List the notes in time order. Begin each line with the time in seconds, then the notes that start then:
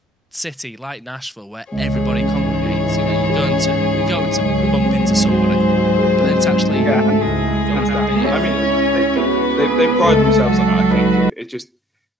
1.72 C#2 E3 G#4 C#5
1.96 G#4
2.20 C#4
2.43 G#2
2.65 E4
2.87 G#2
3.09 E4
3.30 G#4
3.51 C#4
3.72 G#2
3.95 E4
4.16 G#2
4.38 C#2 F#3
4.63 G#4
4.85 C4
5.07 G#2
5.28 F#4 C5
5.51 G#2
5.75 F#4
5.99 G#4
6.22 C4
6.47 G#2
6.70 A3 F#4 A4
6.97 G#2
7.21 C#2 G#3 E4 G#4
7.73 G#4
8.23 C#4 E4 G#4 C#5 E5
9.15 B3 C#4 E4 F#4 G#4 B4 E5
9.61 G#4
10.03 C#2 A3 A4
10.47 F#3 F#4
10.90 D#4 A4 B4 D#5